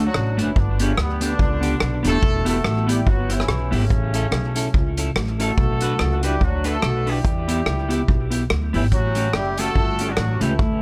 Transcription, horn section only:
0.05 F#3 D4 F#4
0.40 E3 C#4 E4
0.58 D3 B3 D4
0.81 C#3 A3 C#4
1.01 G3 B3
1.23 D3 B3 D4
1.41 D3 B3 D4
2.08 A3 E4 A4
2.49 A3 F#4 A4
2.90 G3 E4 G4
3.08 F#3 B3 F#4
3.33 E3 C#4 E4
3.74 C#3 A3 C#4
5.39 A3 F#4 A4
6.24 G3 E4 G4
6.43 F#3 D4 F#4
6.67 A3 F#4 A4
7.10 G3 E4 G4
8.74 E3 C#4 E4
8.92 F#3 C#4 F#4
9.34 G3 E4 G4
9.58 A3 F#4 A4
10.09 F#3 D4 F#4
10.41 E3 A3 E4

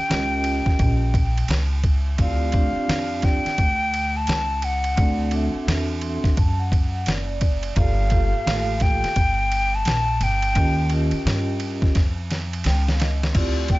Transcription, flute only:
Already playing: G5
2.20 F5
3.24 G5
4.17 A5
4.64 F#5
7.77 F5
8.82 G5
9.75 A5
10.23 G5
13.71 G5

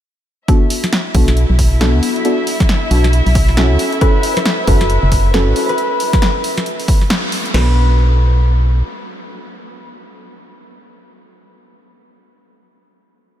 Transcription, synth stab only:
0.48 B3 D4 F#4 A4
1.14 B3 D4 F#4 A4
1.81 B3 D4 F#4 A4
2.25 B3 D4 F#4 A4
2.91 B3 D4 F#4 A4
3.57 C#4 E4 F#4 A4
4.01 C#4 E4 F#4 A4
4.67 C#4 E4 F#4 A4
5.34 C#4 E4 F#4 A4
7.54 B3 D4 F#4 A4

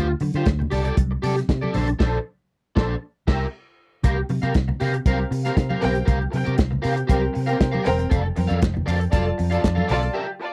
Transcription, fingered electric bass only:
Already playing: D2
0.21 D3
0.34 D3
0.47 D2
0.72 C2
0.97 C2
1.23 C3
1.49 C3
1.74 A#1
2.00 A#1
2.77 A#1
3.28 C2
4.04 C2
4.29 C3
4.43 C3
4.55 C2
4.81 C3
5.06 C2
5.31 C3
5.57 C3
5.83 B1
6.08 C2
6.34 C3
6.48 C3
6.58 C2
6.85 C3
7.09 C2
7.36 C3
7.60 C3
7.87 E1
8.12 F1
8.37 F2
8.51 F2
8.63 F1
8.88 F2
9.13 F1
9.39 F2
9.64 F2
9.90 B1

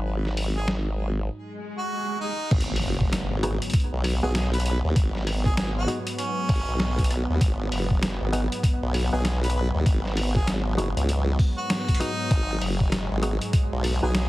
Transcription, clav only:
3.43 B3 D#4 F#4 G#4
4.23 B3 D#4 F#4 G#4
5.88 B3 D#4 F#4 G#4
8.33 B3 D#4 F#4 G#4
9.13 B3 D#4 F#4 G#4
10.77 B3 D#4 F#4 G#4
12.00 B3 D#4 F#4 G#4
13.22 B3 D#4 F#4 G#4
14.03 B3 D#4 F#4 G#4

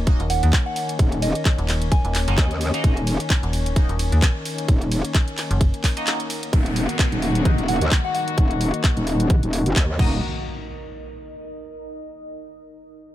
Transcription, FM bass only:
Already playing: D#1
0.20 D#1
0.43 D#2
1.58 D#1
2.05 D#1
2.28 F#1
3.43 D#1
3.89 D#1
4.12 D#2
5.51 F#1

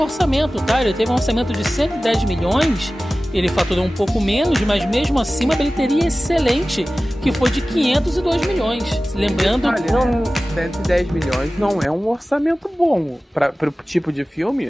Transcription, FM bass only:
0.21 F2
0.58 D#2
1.06 F2
1.42 F2
1.79 F2
2.14 F2
2.51 D#2
3.00 F2
3.35 C2
3.72 F2
4.07 C2
4.45 A#1
4.93 C2
5.28 C2
5.65 C2
6.01 C2
6.38 A#1
6.86 C2
7.22 C2
7.59 C2
7.95 C2
8.32 A#1
8.80 C2
9.16 C2
9.53 C2
9.89 C2
10.26 A#1
10.74 C2
11.09 C2
11.46 G1

